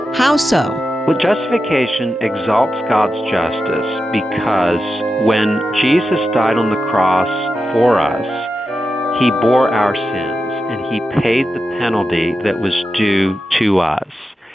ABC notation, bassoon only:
X:1
M:6/8
L:1/8
Q:3/8=55
K:Am
V:1 name="Bassoon" clef=bass
C,3 B,,2 z | A,,6 | [K:Fm] A,,3 A,,3 | D,3 B,,2 z |
=B,,3 C,3 | F,,4- F,, z |]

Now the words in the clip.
How so? Well, justification exalts God's justice because when Jesus died on the cross for us, he bore our sins and he paid the penalty that was due to us.